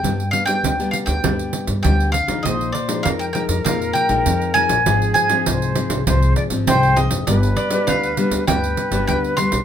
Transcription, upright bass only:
\new Staff \with { instrumentName = "Upright bass" } { \clef bass \time 4/4 \key g \phrygian \tempo 4 = 100 g,8 r8 d,8 r16 d,16 d,8 r16 g,16 d,8. f,16 | bes,,8 r8 f,8 r16 f,16 f,8 r16 bes,,16 f,8. bes,,16 | aes,,8 r8 c,8 r16 c,16 c,8 r16 aes,,16 c,8. fis,,16 | g,,8 r8 d,8 r16 d,16 d,8 r16 g,,16 d,8. b,,16 | }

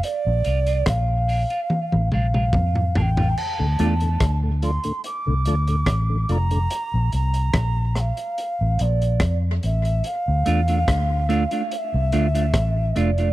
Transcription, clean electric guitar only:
\new Staff \with { instrumentName = "Clean electric guitar" } { \time 4/4 \key d \minor \tempo 4 = 72 r8 <bes d' f'>16 <bes d' f'>16 r8 <bes d' f'>16 <bes d' f'>16 r8 <bes d' f'>16 <bes d' f'>16 r8 <bes d' f'>16 <bes d' f'>16 | r8 <a d' f'>16 r2. r16 | r1 | r8 <a d' f'>16 <a d' f'>16 r8 <a d' f'>16 <a d' f'>16 r8 <a d' f'>16 <a d' f'>16 r8 <a d' f'>16 <a d' f'>16 | }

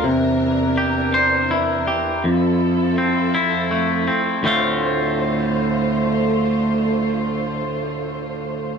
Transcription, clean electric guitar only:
\new Staff \with { instrumentName = "Clean electric guitar" } { \time 6/8 \key d \minor \tempo 4. = 54 c4 g'8 c''8 e'8 g'8 | f,4 c'8 e'8 a8 c'8 | <d, a, d a c' f'>2.~ | <d, a, d a c' f'>2. | }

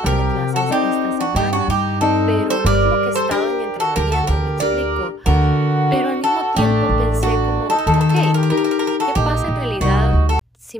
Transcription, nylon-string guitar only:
\new Staff \with { instrumentName = "Nylon-string guitar" } { \time 4/4 \tempo 4 = 92 c4 <c' ees' d''>4 g4 <c' ees' d''>4 | g4 <d' g' bes'>4 d4 <d' g' bes'>4 | d4 <d' fis'>4 a4 <d' fis' a'>4 | ees4 <ees' g' bes'>4 bes4 <g ees' bes'>4 | }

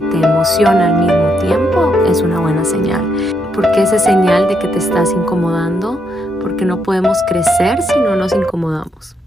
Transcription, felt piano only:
\new Staff \with { instrumentName = "Felt piano" } { \time 4/4 \key f \lydian \tempo 4 = 141 r8 e''4 f''4 d''4 c''8 | b'8 a'2 r4. | r8 e''4 ges''8 d''4. b'8~ | b'2. r4 |
r8 e''4 f''4 d''4 c''8 | }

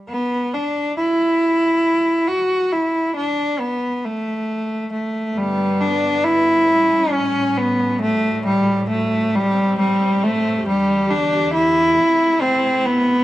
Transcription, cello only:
\new Staff \with { instrumentName = "Cello" } { \time 6/8 \key g \major \tempo 4. = 45 b8 d'8 e'4. fis'8 | e'8 d'8 b8 a4 a8 | g8 d'8 e'4 cis'8 b8 | a8 g8 a8 g8 g8 a8 |
g8 d'8 e'4 c'8 b8 | }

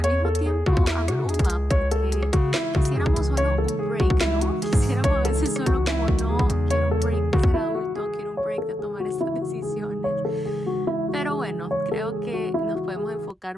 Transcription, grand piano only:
\new Staff \with { instrumentName = "Grand piano" } { \time 4/4 \key cis \minor \tempo 4 = 144 cis''8 a'8 gis'8 fis'8 e'8 fis'8 gis'4 | cis''8 a'8 gis'8 fis'8 e'8 fis'8 gis'4 | cis''8 a'8 gis'8 fis'8 e'8 fis'8 gis'4 | cis''8 a'8 gis'8 fis'8 e'8 fis'8 gis'4 |
cis''8 a'8 gis'8 fis'8 e'8 fis'8 gis'4 | cis''8 a'8 gis'8 fis'8 e'8 fis'8 gis'4 | cis''8 a'8 gis'8 fis'8 e'8 fis'8 gis'4 | cis''8 a'8 gis'8 fis'8 e'8 fis'8 gis'4 | }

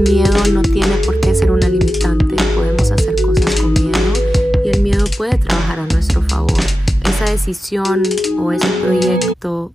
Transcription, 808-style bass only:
\new Staff \with { instrumentName = "808-style bass" } { \clef bass \time 4/4 \key gis \phrygian \tempo 4 = 154 cis,8 fis,,4 fis,,4 cis,8 fis,8 cis,8 | gis,,8 gis,,4 gis,,4. gis,8 gis,,8~ | gis,,8 gis,,4 gis,,4. gis,,8 gis,,8 | fis,,8 fis,,8 r8 fis,,4 r8 cis,8 cis,8~ |
cis,8 fis,,4 fis,,4. r4 | r1 | }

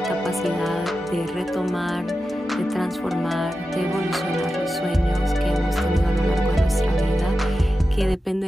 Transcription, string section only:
\new Staff \with { instrumentName = "String section" } { \time 4/4 \key g \lydian \tempo 4 = 147 << { <g a' b' fis''>1 | <a b>1 | <e g' fis''>1 | <g a' b'>1~ |
<g a' b'>1 | } \\ { d'1~ | d'1~ | d'1~ | d'1~ |
d'1 | } >> }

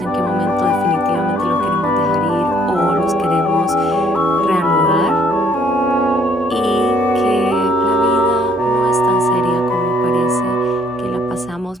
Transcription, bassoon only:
\new Staff \with { instrumentName = "Bassoon" } { \clef bass \time 3/4 \key b \minor \tempo 4 = 64 g,4 g,4 g,4 | e,4 e,4 e,4 | eis,4 fis,4 fis,4 | b,2~ b,8 r8 | }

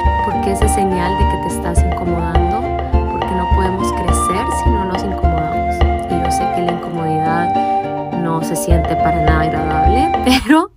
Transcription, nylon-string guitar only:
\new Staff \with { instrumentName = "Nylon-string guitar" } { \time 6/8 \key f \mixolydian \tempo 4. = 69 g,8 <bes d' g'>8 <bes d' g'>8 d8 <bes d' g'>8 <bes d' g'>8 | f,8 <a c' f'>8 <a c' f'>8 c8 <a c' f'>8 <a c' f'>8 | bes,8 <bes d' f'>8 <bes d' f'>8 f,8 <bes d' f'>8 <bes d' f'>8 | f,8 <a c' f'>8 <a c' f'>8 c8 <a c' f'>8 <a c' f'>8 |
g,8 <bes d' g'>8 <bes d' g'>8 d8 <bes d' g' g''>8 <bes d' g' d''>8 | f,8 <a c' f'>8 <a c' f'>8 c8 <a c' f'>8 <a c' f'>8 | }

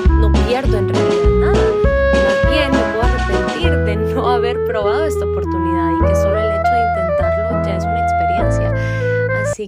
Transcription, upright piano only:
\new Staff \with { instrumentName = "Upright piano" } { \time 2/4 \tempo 4 = 101 r8 <gis cis' fis'>16 r8. <gis cis' e'>16 r16 | r8 <fis b dis'>16 r8. <fis b cis'>16 r16 | r8 <gis cis' e'>16 r8. <fis b dis'>16 r16 | <e b e'>2~ |
<e b e'>2 | <e gis b>2~ | <e gis b>8 <e gis b>4. | <a c' e'>2 | }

